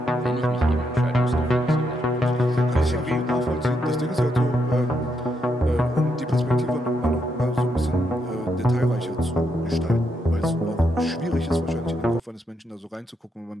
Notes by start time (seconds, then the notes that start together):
0.08 B2
0.26 B2
0.43 B2
0.61 D#2
0.97 B2
1.15 B2
1.33 D#2
1.50 B2
1.68 D#3
2.04 B2
2.22 B2
2.40 B2
2.58 B2
2.75 D#2
3.11 B2
3.29 B2
3.47 D#2
3.65 B2
3.83 D#3
4.18 B2
4.36 B2
4.54 B2
4.72 B2
4.90 D#2
5.25 B2
5.43 B2
5.61 D#2
5.79 B2
5.97 D#3
6.33 B2
6.50 B2
6.68 B2
6.86 B2
7.04 D#2
7.40 B2
7.58 B2
7.75 D#2
7.93 F#2
8.11 B2
8.47 F#2
8.65 B2
8.83 B2
9.18 E2
9.36 E2
9.54 E2
9.72 E2
9.90 A#2
10.26 E2
10.43 E3
10.61 G#2
10.79 E2
10.97 B3
11.33 E2
11.50 E2
11.68 E2
11.86 E2
12.04 A#2